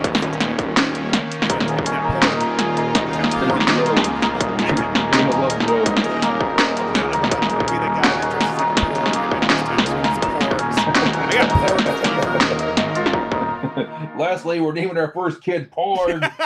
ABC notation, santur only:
X:1
M:4/4
L:1/8
Q:"Swing 16ths" 1/4=165
K:Ebm
V:1 name="Santur"
z8 | E A D E e E A E | e A B, E e B A E | E A D E e E A E |
e A B, E e B A E | E A D E G E A E | e A B, E e B A E | E A D E G E A E |
e A B, E e e e F | E E z6 |]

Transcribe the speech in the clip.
I fall in love with, and you know maybe it's gonna be that Porg. I'm gonna have gonna Porg. Rose. You're, you're gonna love Rose. Uh, I'm gonna I'm gonna I'm gonna be the guy that dresses like a Porg and gets tattoos of Porgs. I got Porg fever. Lastly, we're naming our first kid Porg.